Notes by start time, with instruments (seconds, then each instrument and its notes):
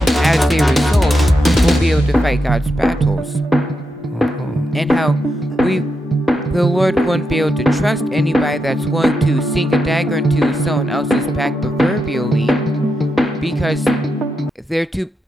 0.07 wobble bass D2, snare, closed hi-hat
0.16 snare, closed hi-hat
0.24 synth arpeggio sound D3, snare, closed hi-hat
0.33 snare, closed hi-hat
0.42 synth arpeggio sound D4, closed hi-hat
0.50 snare, closed hi-hat
0.59 synth arpeggio sound D3, closed hi-hat
0.68 snare, closed hi-hat
0.76 synth arpeggio sound D3, snare, closed hi-hat
0.85 snare
0.93 detuned saw bass D2, synth arpeggio sound D3, kick, closed hi-hat
1.02 snare, closed hi-hat
1.11 snare, closed hi-hat
1.15 snare, closed hi-hat
1.19 snare, closed hi-hat
1.28 synth arpeggio sound D3, kick, closed hi-hat
1.45 synth arpeggio sound F3, snare, closed hi-hat
1.54 kick, snare, closed hi-hat
1.62 synth arpeggio sound F3, snare, closed hi-hat
1.68 snare
1.71 snare
1.80 synth drone D3 A3 D4 F4, sub drop
1.97 synth arpeggio sound D3, tambourine
2.14 synth arpeggio sound D4, snare
2.31 synth arpeggio sound D3, tambourine
2.40 tambourine
2.49 synth arpeggio sound D3
2.66 synth arpeggio sound D3, tambourine
2.83 snare
2.92 tambourine
3.00 synth arpeggio sound D3, tambourine
3.18 synth arpeggio sound D4
3.35 synth arpeggio sound D3, tambourine
3.52 synth arpeggio sound D3, snare
3.69 synth arpeggio sound D3, tambourine
3.78 tambourine
4.04 synth arpeggio sound D3, tambourine
4.21 synth arpeggio sound D4, snare
4.30 tambourine
4.38 synth arpeggio sound D3, tambourine
4.56 synth arpeggio sound D3, synth drone G4
4.73 synth arpeggio sound D3, tambourine
4.90 snare
5.07 synth arpeggio sound D3, tambourine
5.16 tambourine
5.25 synth arpeggio sound D4
5.42 synth arpeggio sound D3, tambourine
5.59 synth arpeggio sound D3, snare
5.68 tambourine
5.76 synth arpeggio sound D3, tambourine
6.11 synth arpeggio sound D3, tambourine
6.28 synth arpeggio sound D4, snare
6.45 synth arpeggio sound D3, tambourine
6.54 tambourine
6.62 synth arpeggio sound D3
6.80 synth arpeggio sound D3, tambourine
6.97 snare
7.06 tambourine
7.14 synth arpeggio sound D3, tambourine
7.31 synth arpeggio sound D4, synth drone F4
7.49 synth arpeggio sound D3, tambourine
7.66 synth arpeggio sound D3, snare
7.83 synth arpeggio sound D3, tambourine
7.92 tambourine
8.00 synth arpeggio sound A3
8.18 synth arpeggio sound D3, tambourine
8.35 synth arpeggio sound D4, snare
8.44 tambourine
8.52 synth arpeggio sound D3, tambourine
8.69 synth arpeggio sound D3
8.87 synth arpeggio sound D3, tambourine
9.04 synth arpeggio sound A3, snare
9.21 synth arpeggio sound D3, tambourine
9.30 tambourine
9.38 synth arpeggio sound D4
9.55 synth arpeggio sound D3, tambourine
9.73 synth arpeggio sound D3, snare
9.81 tambourine
9.90 synth arpeggio sound D3, tambourine
10.07 synth arpeggio sound A3, synth drone G4
10.25 synth arpeggio sound D3, tambourine
10.42 synth arpeggio sound D4, snare
10.59 synth arpeggio sound D3, tambourine
10.68 tambourine
10.76 synth arpeggio sound D3
10.93 synth arpeggio sound D3, tambourine
11.11 synth arpeggio sound A3, snare
11.19 tambourine
11.28 synth arpeggio sound D3, tambourine
11.45 synth arpeggio sound D4
11.62 synth arpeggio sound D3, tambourine
11.80 synth arpeggio sound D3, snare
11.97 synth arpeggio sound D3, tambourine
12.06 tambourine
12.14 synth arpeggio sound A3
12.31 synth arpeggio sound D3, tambourine
12.49 synth arpeggio sound D4, snare
12.57 tambourine
12.66 synth arpeggio sound D3, tambourine
12.75 tambourine
12.83 synth arpeggio sound A3, synth drone C4 F4
13.00 synth arpeggio sound D3, tambourine
13.18 synth arpeggio sound D4, snare
13.35 synth arpeggio sound D3, tambourine
13.44 tambourine
13.52 synth arpeggio sound D3
13.69 synth arpeggio sound D3, tambourine
13.87 synth arpeggio sound A3, snare
13.95 tambourine
14.04 synth arpeggio sound D3, tambourine
14.21 synth arpeggio sound D4
14.38 synth arpeggio sound D3, tambourine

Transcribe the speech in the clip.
as a result, we'll be able to fight God's battles. And how we the Lord wouldn't be able to trust anybody that's willing to sink a dagger into someone else's back proverbially because they're too